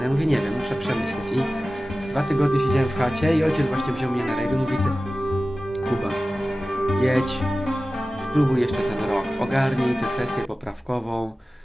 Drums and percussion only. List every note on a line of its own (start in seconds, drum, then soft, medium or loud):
0.06 tabla te medium
0.19 tabla te soft
0.31 tabla ke soft
0.45 tabla te medium
0.58 tabla tin medium
1.11 tabla tin medium
1.37 tabla na soft
1.63 tabla te medium
1.76 tabla te medium
1.90 tabla ke soft
2.03 tabla te medium
2.16 tabla na medium
2.68 tabla tin medium
2.68 tabla ge medium
2.95 tabla na soft
3.21 tabla tin medium
3.21 tabla ge medium
3.47 tabla na soft
3.60 tabla ke medium
3.73 tabla na medium
4.26 tabla te medium
4.39 tabla te medium
4.52 tabla ke medium
4.65 tabla te medium
4.78 tabla tin medium
4.78 tabla ge medium
5.31 tabla tin medium
5.31 tabla ge medium
5.57 tabla na soft
5.83 tabla na medium
6.36 tabla te medium
6.49 tabla te medium
6.61 tabla ke soft
6.75 tabla te medium
6.88 tabla tin medium
6.88 tabla ge medium
7.40 tabla tin medium
7.40 tabla ge medium
7.66 tabla na medium
7.92 tabla na medium
8.18 tabla na medium
8.44 tabla te medium
8.58 tabla te medium
8.71 tabla ke medium
8.84 tabla te medium
8.98 tabla tin medium
9.50 tabla tin medium
9.76 tabla na medium
10.02 tabla na medium
10.28 tabla na medium